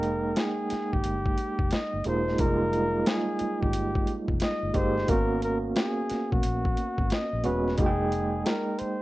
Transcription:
Already playing: F1 G#3 A#3 D#4 A#4 G5
0.03 closed hi-hat
0.36 G#4, snare, closed hi-hat
0.70 muted fingered electric bass stroke, snare, closed hi-hat
0.93 G#1 G4, kick
1.04 G1, closed hi-hat
1.26 kick
1.38 closed hi-hat
1.59 F1, kick
1.71 D#5, snare, closed hi-hat
1.94 G1
2.04 E1 G#3 A#3 D#4 F4 C5, closed hi-hat
2.28 snare
2.38 F1 G3 A#3 D#4 F4 A#4, kick, closed hi-hat
2.46 G#3
2.73 closed hi-hat
3.06 G#4, snare, closed hi-hat
3.39 muted fingered electric bass stroke, closed hi-hat
3.61 G#1 G4, kick
3.73 G1, closed hi-hat
3.95 kick
4.07 closed hi-hat
4.28 F1, kick
4.40 D#5, snare, closed hi-hat
4.63 G1
4.74 G1 G#3 A#3 D#4 G4 C5, kick, closed hi-hat
4.98 snare
5.08 G#1 A#3 B3 C#4 F#4 A#4, kick, closed hi-hat
5.42 A#4, closed hi-hat
5.76 G#4, snare, closed hi-hat
6.10 muted fingered electric bass stroke, snare, closed hi-hat
6.32 B1 F#4, kick
6.43 A#1, closed hi-hat
6.65 kick
6.77 closed hi-hat
6.98 G#1, kick
7.10 D#5, snare, closed hi-hat
7.33 A#1
7.44 E1 G#3 B3 C#4 F#4 B4, closed hi-hat
7.68 snare
7.78 F1 G#3 A#3 D#4 F#4 G#4, kick, closed hi-hat
7.86 G5
8.12 closed hi-hat
8.46 A#4, snare, closed hi-hat
8.79 C5, muted fingered electric bass stroke, closed hi-hat

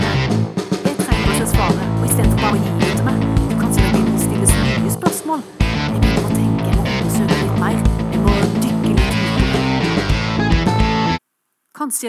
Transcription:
0.00 G1 G2, snare
0.13 C2 C3
0.27 A1 A2, snare
0.57 snare
0.71 snare
0.85 snare
0.99 snare
1.11 A1 A2, kick, open hi-hat
1.25 D2 D3, kick
1.40 A1 A2, open hi-hat
1.54 A1 A2, kick
1.67 A1 A2, snare, open hi-hat
1.83 A1 A2
1.97 open hi-hat
2.10 A1 A2
2.24 A1 A2, kick, open hi-hat
2.37 C2 C3
2.51 A1 A2, snare, open hi-hat
2.66 A1 A2
2.80 D2 D3, snare, open hi-hat
2.94 A1 A2
3.07 A1 A2, open hi-hat
3.22 A1 A2
3.37 kick, open hi-hat
3.49 A1 A2
3.63 A1 A2, open hi-hat
3.77 A1 A2, kick
3.91 A1 A2, snare, open hi-hat
4.06 A1 A2
4.20 A1 A2, open hi-hat
4.34 A1 A2
4.49 G1 G2, kick, open hi-hat
4.63 C2 C3
4.75 A1 A2, open hi-hat
5.05 snare, open hi-hat
5.34 open hi-hat
5.61 A1 A2, kick, open hi-hat
5.74 D2 D3
5.88 A1 A2, open hi-hat
6.02 A1 A2, kick
6.16 A1 A2, snare, open hi-hat
6.30 A1 A2
6.44 open hi-hat
6.59 A1 A2
6.72 A1 A2, kick, open hi-hat
6.85 C2 C3
7.01 A1 A2, snare, open hi-hat
7.15 A1 A2
7.28 D2 D3, snare, open hi-hat
7.43 A1 A2
7.56 A1 A2, open hi-hat
7.70 A1 A2
7.85 kick, open hi-hat
7.99 A1 A2
8.13 A1 A2, open hi-hat
8.28 A1 A2, kick
8.41 A1 A2, snare, open hi-hat
8.55 A1 A2
8.69 A1 A2, open hi-hat
8.83 A1 A2
8.97 C2 C3, kick, open hi-hat
9.10 A1 A2
9.26 open hi-hat
9.37 C2 C3, kick
9.53 snare, open hi-hat
9.80 A1 A2, snare
9.94 G1 G2, snare
10.09 A1 A2, kick, crash
10.38 A1 A2 G#4
10.50 E2 E3, kick
10.65 A1 A2 A4, snare, open hi-hat
10.79 A1 A2, kick, snare
11.07 E2 E3

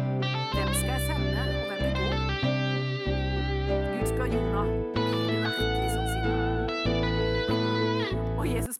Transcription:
Already playing: C3 G3 C4 D4 G4
0.20 C4 D4 G4
0.35 A4
0.52 C2 G3 C4 D4 G4 C5
0.68 D5
0.83 C4 D4 G4
1.16 C3 G3 C4 D4 G4
1.46 C4 D4 G4
1.78 C2 C3 G3 C4 D4 G4
1.95 C5
2.10 C4 D4 G4 A4
2.29 G4
2.42 C3 G3 C4 D4 G4
2.73 C4 D4 G4
3.04 C2 G3 C4 D4 G4
3.36 C4 D4 G4
3.67 C3 G3 C4 D4 G4
4.00 A1 B3 E4 A4
4.30 A2 E3 B3 E4 A4
4.63 B3 E4 A4
4.94 A2 E3 B3 E4 A4 B4
5.13 D5
5.26 B3 E4 A4 E5
5.45 F#5
5.56 A1 E3 B3 E4 A4
5.89 B3 E4 A4
6.23 A2 E3 B3 E4 A4
6.56 B3 E4 A4
6.68 E5
6.85 A1 A2 E3 B3 E4 A4 D5
7.03 B4
7.17 B3 E4 A4
7.48 A2 E3 B3 E4 A4 B4
7.78 E4 A4
7.82 B3
8.11 A1 E3 B3 E4 A4
8.43 B3 E4 A4

